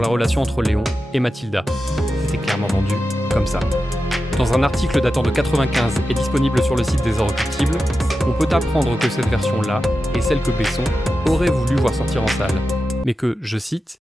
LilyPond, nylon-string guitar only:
\new Staff \with { instrumentName = "Nylon-string guitar" } { \time 4/4 \key c \phrygian \tempo 4 = 147 r1 | c''8. aes'16 bes'2 c''4 | c''8. des''16 c''4. bes'8 c''4 | c''8. aes'16 bes'2 c''4 |
c''8. des''16 c''4. bes'4. | c''8. aes'16 bes'2 c''4 | c''8. des''16 c''4. bes'8 c''4 | c''8. aes'16 bes'2 c''4 | }